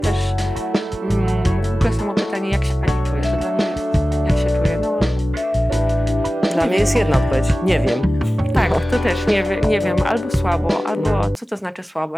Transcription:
<<
  \new Staff \with { instrumentName = "Vibraphone" } { \time 4/4 \key e \dorian \tempo 4 = 84 fis''4 r2. | r8 e''4. d''4 r8 e''8~ | e''2. r4 | r4 d''8 d''8 r4 b'4 | }
  \new Staff \with { instrumentName = "Tine electric piano" } { \time 4/4 \key e \dorian << { r2 r8 cis'''16 a''16 fis''8 e''8 | r1 | r1 | r1 | } \\ { <e' fis' a' cis''>4. r8 <e' fis' a' cis''>4. r8 | <d' fis' a' cis''>4. r8 <d' fis' a' b'>4. r8 | <d' e' g' b'>4. r8 <d' e' g' d''>4. r8 | <d' fis' g' b'>8 <d' fis' g' b'>4 r8 <d' fis' g' b'>4. r8 | } >> }
  \new Staff \with { instrumentName = "Clean electric guitar" } { \time 4/4 \key e \dorian <a e' fis'>16 r8 <a e' fis'>16 <a e' fis'>16 r8 <a e' fis'>16 r8 <a e' a'>16 <a e' a'>16 <a e' fis'>8 r8 | <a d' fis'>16 r8 <a d' fis'>16 <a d' fis'>16 r8 <a d' fis'>16 r8 <a d' a'>16 <a d' a'>16 r8 <a d' fis'>16 r16 | <d' g' b'>16 r8 <d' g' b'>16 <d' g' b'>16 r8 <d' g' b'>16 r8 <d' g' cis''>16 <d' g' cis''>16 <d' g' b'>16 r8 <d' g' cis''>16 | <g d' fis'>16 r8 <g d' fis'>16 r16 <g d' fis'>16 r4 r16 <g d' fis'>16 <g d' fis'>16 r16 <g d' fis'>16 r16 | }
  \new Staff \with { instrumentName = "Horn section" } { \time 4/4 \key e \dorian <fis a e' a'>2.~ <fis a e' a'>8 r8 | <fis a d' a'>2.~ <fis a d' a'>8 r8 | <e g d' g'>2.~ <e g d' g'>8 r8 | r1 | }
  \new Staff \with { instrumentName = "Fingered electric bass" } { \clef bass \time 4/4 \key e \dorian fis,,8. r8. a,,8 fis,,8 a,,16 r8. c,8 | b,,8. r8. d,8 b,,8 a,,16 r16 b,,8 r16 ais,,16 | a,,8. r8. g,,8 b,,16 a,,16 r16 a,,16 r16 d,16 a,8 | e,,4. fis,,4 e,,8 r8 g,,8 | }
  \new DrumStaff \with { instrumentName = "Drums" } \drummode { \time 4/4 hh16 hh16 <hh sn>16 hh16 sn16 hh16 hh16 hh16 <hh bd>16 hh16 <hh bd>16 hh16 sn16 hh16 hh16 hh16 | <hh bd>16 hh16 <hh sn>16 hh16 sn16 hh16 <hh bd>16 hh16 <hh bd>16 hh16 <hh bd>16 hh16 sn16 hh16 hh16 hh16 | hh16 hh16 hh16 hh16 sn16 hh16 hh16 hh16 <hh bd>16 hh16 <hh bd>16 hh16 sn16 tommh16 toml16 tomfh16 | <cymc bd>16 hh16 <hh sn>16 hh16 sn16 hh16 <hh bd>16 hh16 <hh bd>16 hh16 <hh bd>16 hh16 sn16 hh16 hh16 hh16 | }
>>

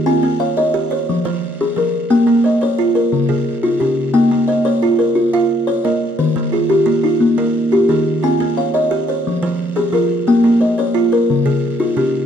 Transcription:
<<
  \new Staff \with { instrumentName = "Kalimba" } { \time 12/8 \key bes \dorian \tempo 4. = 117 << { <aes' aes''>4 f''4. c''4 r4. bes'4 | g''4 ees''4. bes'4 r4. g'4 | g''4 ees''4. bes'4. r4 ees''4 | c''4 aes'4. ees'4. r4 aes'4 |
aes''4 f''4. c''4 r4. bes'4 | g''4 ees''4. bes'4 r4. g'4 | } \\ { c'4 r8 ees''4 r8 f4 r8 aes'4 r8 | bes4 r8 des''4 r8 des4 r8 f'4 r8 | bes4 r8 des''4 r8 f'4 r8 des''4 r8 | ees4 r8 g'4 r8 bes4 r8 g'4 r8 |
c'4 r8 ees''4 r8 f4 r8 aes'4 r8 | bes4 r8 des''4 r8 des4 r8 f'4 r8 | } >> }
  \new Staff \with { instrumentName = "Kalimba" } { \time 12/8 \key bes \dorian <ees' f'>4 des''8 des''4 des''4 c''4. r4 | g'4 c''8 c''4 c''4 aes'4 ees'8 des'4 | ees'4 c''8 c''4 c''4 f''4 c''8 bes'4~ | bes'8 r8 f'8 f'4 f'4 bes'4 f'8 ees'4 |
f'4 des''8 des''4 des''4 c''4 g'8 f'4 | g'4 c''8 c''4 c''4 aes'4 ees'8 des'4 | }
  \new Staff \with { instrumentName = "Kalimba" } { \time 12/8 \key bes \dorian r8 c'4 r8 g'4 r8 f4 r8 f4 | r8 bes4 r8 f'4 r8 des4 r8 des4 | r8 bes4 r8 f'4 r8 f'4 r8 bes4 | r8 ees4 r8 bes4 r8 bes4 r8 ees4 |
r8 c'4 r8 g'4 r8 f4 r8 f4 | r8 bes4 r8 f'4 r8 des4 r8 des4 | }
>>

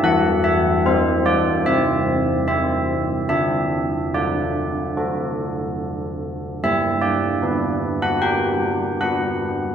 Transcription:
\new Staff \with { instrumentName = "Church bells" } { \time 4/4 \key g \major \tempo 4 = 74 << { fis''8 e''8 c''8 d''8 e''4 e''4 | e''4 d''2 r4 | e''8 d''4~ d''16 fis''16 g''4 fis''4 | } \\ { e4 g'4 c'4 <g' c''>4 | d'4 fis'4 <fis' a'>2 | g4 <d' b'>4 g'4 <d' b'>4 | } >> }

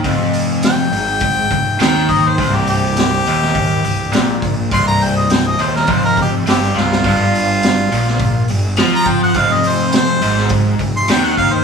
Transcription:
<<
  \new Staff \with { instrumentName = "Harmonica" } { \time 4/4 \key f \major \tempo 4 = 103 r4 g''2 g''8 ees''16 c''16~ | c''16 g'16 g'2. r8 | c'''16 bes''16 g''16 ees''16 g''16 ees''16 c''16 bes'16 c''16 bes'16 g'16 r16 g'8 f'8~ | f'2~ f'8 r8. bes''16 g''16 fis''16 |
f''16 ees''16 c''8 c''4 r8. c'''16 g''16 fis''16 f''16 c''16 | }
  \new Staff \with { instrumentName = "Overdriven electric guitar" } { \clef bass \time 4/4 \key f \major f,4. aes,4 f,8 ees4 | c,4. ees,4 c,8 bes,4 | c,4. ees,8 f,4 g,8 c,8 | g,4. bes,4 g,8 f4 |
f,4. aes,4 f,8 ees4 | }
  \new Staff \with { instrumentName = "Fingered electric bass" } { \clef bass \time 4/4 \key f \major f,,4. aes,,4 f,,8 ees,4 | c,,4. ees,,4 c,,8 bes,,4 | c,,4. ees,,8 f,,4 g,,8 c,,8 | g,,4. bes,,4 g,,8 f,4 |
f,,4. aes,,4 f,,8 ees,4 | }
  \new DrumStaff \with { instrumentName = "Drums" } \drummode { \time 4/4 <hho bd>8 hho8 <hho sn>8 hho8 <hho bd>8 <hho bd>8 <hho sn>16 sn16 <hho bd>8 | <hho bd>8 hho8 <hho sn>8 hho16 sn16 <hho bd>8 hho8 <hho sn>8 <hho bd>8 | <hho bd>8 hho8 <hho sn>8 hho16 sn16 <hho bd>8 <hho bd>8 <hho sn>16 sn16 sn16 sn16 | <hho bd>8 hho8 <hho sn>8 hho16 sn16 <hho bd>8 hho8 <hho sn>8 <hho bd>8 |
<hho bd>8 hho8 <hho sn>8 hho16 sn16 <hho bd>8 <hho bd>8 <hho sn>16 sn16 <hho bd>8 | }
>>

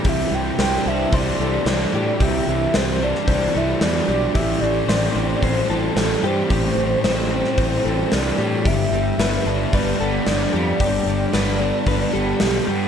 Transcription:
<<
  \new Staff \with { instrumentName = "Soft synth lead" } { \time 4/4 \key c \major \tempo 4 = 112 e''8 g''8 g''8 e''8 d''4 d''4 | e''8 e''8 c''8 d''4 e''8 d''8 d''8 | e''8 d''4. c''4 a'8 c''8~ | c''2. d''4 |
e''2 d''2~ | d''2~ d''8 g'4 r8 | }
  \new Staff \with { instrumentName = "Clean electric guitar" } { \time 4/4 \key c \major g'4 c''4 c''8 a'4 g'8 | g'4 c''4 c''8 a'4 g'8 | g'4 c''4 c''8 a'4 g'8 | g'4 c''4 c''8 a'4 g'8 |
g'4 b'4 b'8 a'4 g'8 | g'4 b'4 b'8 a'4 g'8 | }
  \new Staff \with { instrumentName = "Distorted electric guitar" } { \clef bass \time 4/4 \key c \major c8 e8 d'8 g8 d'8 e8 g8 e8 | c8 e8 d'8 g8 d'8 e8 g8 e8 | a,8 e8 c'8 g8 c'8 e8 g8 e8 | a,8 e8 c'8 g8 c'8 e8 g8 e8 |
g,8 g8 d'8 b8 d'8 g8 b8 g8 | g,8 g8 d'8 b8 d'8 g8 b8 g8 | }
  \new Staff \with { instrumentName = "Overdriven electric guitar" } { \clef bass \time 4/4 \key c \major c8 e8 g8 d'8 e8 g8 e8 g8 | c8 e8 g8 d'8 e8 g8 e8 g8 | a,8 e8 g8 c'8 e8 g8 e8 g8 | a,8 e8 g8 c'8 e8 g8 e8 g8 |
g,8 g8 b8 d'8 g8 b8 g8 b8 | g,8 g8 b8 d'8 g8 b8 g8 b8 | }
  \new Staff \with { instrumentName = "Fingered electric bass" } { \clef bass \time 4/4 \key c \major c,8 c,8 c,8 c,8 c,8 c,8 c,8 a,8 | c,8 c,8 c,4 c,8 c,8 e,8 b,,8 | a,,8 a,,8 a,,8 a,,8 a,,8 a,,8 a,,8 g,8 | a,,8 a,,8 a,,4 a,,8 a,,8 c,8 a,8 |
g,,8 g,,8 g,,8 g,,8 g,,8 g,,8 g,,8 f,8 | g,,8 g,,8 g,,4 g,,8 g,,8 b,,8 g,8 | }
  \new DrumStaff \with { instrumentName = "Drums" } \drummode { \time 4/4 <hho bd>4 <hho sn>4 <hho bd>4 <hho sn>4 | <hho bd>4 <hho sn>8. sn16 <hho bd>4 <hho sn>4 | <hho bd>4 <hho sn>4 <hho bd>4 <hho sn>4 | <hho bd>4 <hho sn>8. sn16 <hho bd>4 <hho sn>4 |
<hho bd>4 <hho sn>4 <hho bd>4 <hho sn>4 | <hho bd>4 <hho sn>4 <hho bd>4 <hho sn>4 | }
>>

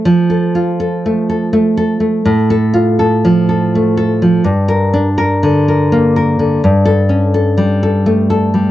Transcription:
\new Staff \with { instrumentName = "Nylon-string guitar" } { \time 3/4 \key f \major \tempo 4 = 83 << { \tuplet 3/2 { r8 a'4 } r2 | \tuplet 3/2 { r8 a'4 } r2 | \tuplet 3/2 { r8 bes'4 } r2 | \tuplet 3/2 { r8 a'4 } r2 | } \\ { \tuplet 3/2 { f4 f'8 a'8 a8 a'8 a8 a'8 a8 } | \tuplet 3/2 { a,4 f'8 a'8 f8 a'8 a8 a'8 f8 } | \tuplet 3/2 { g,4 d'8 bes'8 d8 bes'8 bes8 bes'8 d8 } | \tuplet 3/2 { g,4 cis'8 a'8 g8 a'8 a8 a'8 g8 } | } >> }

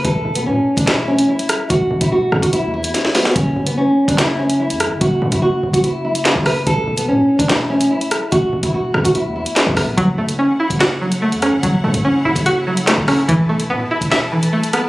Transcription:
<<
  \new Staff \with { instrumentName = "String section" } { \time 4/4 \key e \mixolydian \tempo 4 = 145 << { r1 | r1 | r1 | r1 |
r1 | r1 | <cis'' fis''>1~ | <cis'' fis''>1 |
<b' a''>1 | } \\ { r1 | r1 | r1 | r1 |
r1 | r1 | <e' a'>1~ | <e' a'>1~ |
<e' a'>1 | } >> }
  \new Staff \with { instrumentName = "Nylon-string guitar" } { \time 4/4 \key e \mixolydian a'8. b16 cis'8. d'16 e'8 cis'8 e'4 | fis'8. e'16 fis'8. fis'16 e'8 e'4 b8 | cis'8. b16 cis'8. d'16 e'8 cis'8 e'4 | fis'8. e'16 fis'8. fis'16 e'8 e'4 b'8 |
a'8. b16 cis'8. d'16 e'8 cis'8 e'4 | fis'8. e'16 fis'8. fis'16 e'8 e'4 b8 | r1 | r1 |
r1 | }
  \new Staff \with { instrumentName = "Synth pluck" } { \time 4/4 \key e \mixolydian r1 | r1 | r1 | r1 |
r1 | r1 | fis8 a8 cis'8 e'8 fis'8 fis8 a8 cis'8 | fis8 a8 cis'8 e'8 fis'8 fis8 a8 cis'8 |
e8 a8 b8 e'8 e''8 e8 a8 b8 | }
  \new Staff \with { instrumentName = "808-style bass" } { \clef bass \time 4/4 \key e \mixolydian e,,8 e,,8 b,16 r8 e,,4~ e,,16 r4 | e,,8 gis,,16 e,,8. e,16 e,,8 e,8. r4 | fis,,8 fis,,8. r8 fis,,4. fis,16. fis,,16. | fis,,8 fis,16 fis,,8. fis,,16 fis,,4. fis,,8. |
e,,8 e,,8 b,16 r8 e,,4~ e,,16 r4 | e,,8 gis,,16 e,,8. e,16 e,,8 e,8 r8 e,16 d,,8 | fis,,8 fis,,8. r8 fis,,4. fis,16. fis,,16. | fis,,8 fis,16 fis,,8. fis,,16 fis,,4. fis,,8. |
e,,8 e,,8 b,16 r8 e,,4~ e,,16 r4 | }
  \new DrumStaff \with { instrumentName = "Drums" } \drummode { \time 4/4 <hh bd>8. hh16 r8. <hh bd>16 <hc hh sn>8. hh16 r16 hh16 <hh ss>8 | <hh bd>8. <hh bd>16 r8 ss16 <hh bd>16 hh8. hh16 <hh sn>16 sn16 <hho sn>16 sn16 | <hh bd>8. hh16 r8. <hh bd>16 <hc hh sn>8. hh16 r16 hh16 <hh ss>8 | <hh bd>8. <hh bd>16 r8. <hh bd>16 hh8. hh16 <hc hh sn>16 bd16 <hho ss>8 |
<hh bd>8. hh16 r8. <hh bd>16 <hc hh sn>8. hh16 r16 hh16 <hh ss>8 | <hh bd>8. <hh bd>16 r8 ss16 <hh bd>16 hh8. hh16 <hc hh sn>16 bd16 <hho bd ss>8 | <hh bd>8. hh16 r8. <hh bd>16 <hc hh sn>8. hh16 r16 hh16 <hh ss>8 | <hh bd>8. <hh bd>16 r8. <hh bd>16 hh8. hh16 <hc hh sn>16 bd16 <hho ss>8 |
<hh bd>8. hh16 r8. <hh bd>16 <hc hh sn>8. hh16 r16 hh16 <hh ss>8 | }
>>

